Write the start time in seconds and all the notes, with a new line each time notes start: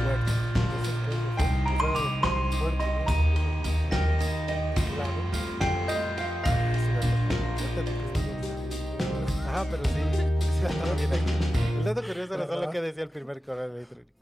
Already playing: A#1 D5 F6
0.00 A#3 D4 F4
0.26 A#1 F3 A#3 D4 F4, ride, tambourine
0.43 tambourine
0.55 A#1 A#2 F3 A#3 D4 F4, kick, snare, ride
0.71 tambourine
0.83 F3 A#3 D4 F4, ride, tambourine
1.10 A#3 D4 F4, ride, tambourine
1.37 C2 C3 D#3 C4 D#4 G4 G5 C7, kick, ride, tambourine
1.66 C4 D#4 G4 A#5 D7, ride
1.80 C6 D#7
1.95 C2 D#3 C4 D#4 G4 D6 F7, ride, tambourine
2.23 C2 C3 D#3 C4 D#4 G4 C5 C6 D#7, kick, snare, ride
2.51 D#3 C4 D#4 G4, ride, tambourine
2.79 C4 D#4 G4 D#5, ride, tambourine
3.06 D#2 D#3 A#3 D#4 G4 A#5 D#7, kick, ride, tambourine
3.36 A#3 D#4 G4, ride
3.64 D#2 D#3 A#3 D#4 G4, ride, tambourine
3.91 D#2 D#3 A#3 D#4 G4 A#4 G5 A#6, kick, snare, ride
4.19 D#3 A#3 D#4 G4, ride, tambourine
4.48 A#3 D#4 G4 D#5, ride, tambourine
4.76 F2 C3 G3 A3 C4 F4, kick, ride, tambourine
5.04 G3 A3 C4 F4, ride
5.33 F2 G3 A3 C4 F4, ride, tambourine
5.61 F2 C3 G3 A3 C4 F4 A4 G5 C7, kick, snare, ride
5.88 G3 A3 C4 F4 D#5 G6, ride, tambourine
6.17 G3 A3 C4 F4 F5, ride, tambourine
6.44 A#1 A#2 F3 A#3 D4 F4 F5 A#6, kick, ride, tambourine
6.74 A#3 D4 F4, ride
7.02 A#1 F3 A#3 D4 F4, ride, tambourine
7.16 tambourine
7.30 A#1 A#2 F3 A#3 D4 F4 A#4, kick, snare, ride
7.57 F3 A#3 D4 F4, ride, tambourine
7.86 A#3 D4 F4 D5, ride
8.15 C2 C3 D#3 C4 D#4 G4, kick, closed hi-hat, tambourine
8.43 G4, closed hi-hat
8.57 tambourine
8.70 D#3 C4 D#4 G4, closed hi-hat, tambourine
8.86 tambourine
8.99 C2 C3 D#3 C4 D#4 G4 C5, snare, closed hi-hat
9.14 tambourine
9.28 D#4, kick, closed hi-hat, tambourine
9.42 tambourine
9.55 C4 D#4 G4, closed hi-hat
9.70 tambourine
9.84 D#2 D#3 A#3 D#4 G4, kick, closed hi-hat, tambourine
9.98 tambourine
10.13 G4, closed hi-hat
10.41 D#3 A#3 D#4 G4, closed hi-hat, tambourine
10.55 tambourine
10.68 D#2 D#3 A#3 D#4 G4 A#4, snare
10.84 snare, tambourine
10.98 D#4, tambourine
11.12 snare, tambourine
11.26 A#3 D#4 G4, snare
11.41 snare, tambourine
11.54 A#1 A#2 F3 A#3 D4 F4 A#4, kick, china, tambourine